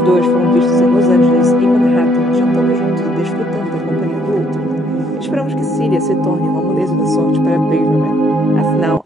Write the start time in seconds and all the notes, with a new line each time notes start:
Already playing: E3 G3 B3 G4 B4
2.93 D#3
3.11 C4
3.28 G#4
3.48 G#3
4.92 C5